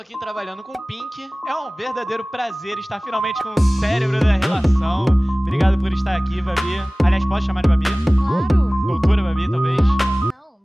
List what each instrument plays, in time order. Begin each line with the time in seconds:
0.14 celesta C6
0.36 celesta C#6
0.78 celesta D#6
1.00 celesta D#6
1.32 celesta C#6
1.43 celesta C6
1.64 celesta D#6
1.86 celesta C6
2.07 celesta C#6
2.50 celesta D#6
2.72 celesta D#6
3.03 celesta C#6
3.14 celesta C6
3.36 celesta D#6
3.57 808-style bass C2, celesta C6, kick, crash
3.78 celesta C#6
3.89 808-style bass C3
4.21 808-style bass C2, celesta D#6, kick
4.43 808-style bass G3, celesta D#6, clap
4.54 808-style bass C2
4.64 808-style bass C2, kick
4.75 celesta C#6
4.86 celesta C6
4.96 808-style bass C3
5.07 808-style bass C2, celesta D#6, kick
5.29 celesta C6
5.50 808-style bass D#3, celesta C#6
5.61 808-style bass C2, kick
5.93 celesta D#6
6.15 celesta D#6
6.46 celesta C#6
6.57 808-style bass D#2, celesta C6, clap
6.73 808-style bass C2
6.78 celesta D#6
7.00 808-style bass C2, celesta C6, kick
7.21 celesta C#6
7.64 808-style bass C2, celesta D#6, kick
7.86 celesta D#6, clap
7.96 808-style bass D#2
8.07 808-style bass C2, kick
8.18 celesta C#6
8.28 808-style bass G3, celesta C6
8.39 808-style bass C2
8.50 808-style bass C2, celesta D#6, kick
8.72 celesta C6
8.82 808-style bass C3
8.92 808-style bass C2, celesta C#6
9.03 808-style bass C2, kick
9.36 celesta D#6
9.46 808-style bass C3
9.57 celesta D#6
9.78 808-style bass C2, kick
9.89 celesta C#6
10.00 celesta C6, clap
10.21 808-style bass C3, celesta D#6